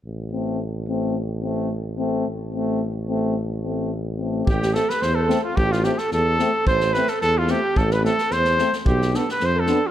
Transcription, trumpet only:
X:1
M:2/4
L:1/16
Q:"Swing 16ths" 1/4=109
K:Am
V:1 name="Trumpet"
z8 | z8 | z8 | z8 |
G2 A B c A2 F | G F G A A4 | c2 B A A F G2 | A B A2 c3 z |
G2 A B c A2 F |]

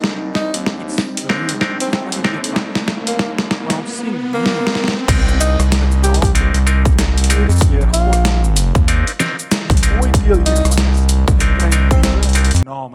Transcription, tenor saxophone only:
X:1
M:4/4
L:1/16
Q:"Swing 16ths" 1/4=95
K:Cm
V:1 name="Tenor saxophone"
z2 E z8 C C z3 | z3 B, B, z6 B,4 z | z2 E z3 G G z8 | z2 F3 z8 z3 |
z2 E z8 C C z3 |]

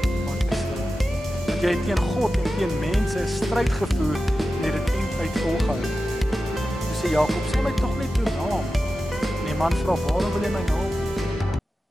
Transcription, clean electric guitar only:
X:1
M:4/4
L:1/16
Q:"Swing 16ths" 1/4=124
K:Flyd
V:1 name="Clean electric guitar"
c4 e4 d4 d2 c2 | B4 B4 G6 z2 | z2 G4 d2 c4 B2 A2 | G4 G2 c4 c4 c2- |
c2 z2 e4 d3 c4- c | B6 A2 G6 z2 |]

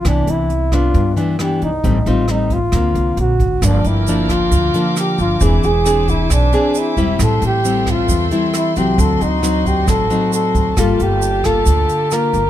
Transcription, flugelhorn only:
X:1
M:4/4
L:1/8
Q:1/4=134
K:Dm
V:1 name="Flugelhorn"
D E2 F2 z G _E- | _E F E F3 ^F2 | D E2 F3 G F | E ^G2 E D2 E2 |
A G2 F2 z E G | A _E2 G A2 A2 | F G2 A3 B2 |]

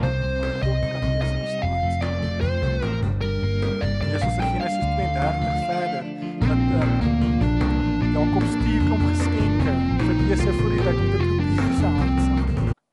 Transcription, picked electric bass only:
X:1
M:4/4
L:1/16
Q:1/4=151
K:Bb
V:1 name="Picked electric bass" clef=bass
C,,2 C,,3 z C,,2 C,2 C,,4 z2 | F,,,2 F,,,6 F,,2 C,,2 A,,,2 G,,,2- | G,,,2 G,,,3 z G,,,2 G,,2 B,,,4 z2 | D,,2 D,,6 z8 |
B,,,3 A,,, B,,,2 D,,4 B,,,2 C,,2 A,,,2 | B,,,3 A,,,2 z B,,,2 F,,2 F,,4 G,,,2 | F,,,3 A,,, B,,,2 C,,4 A,,,2 B,,,2 G,,,2 | F,,,3 G,,,2 z F,,,2 C,,2 C,,4 A,,,2 |]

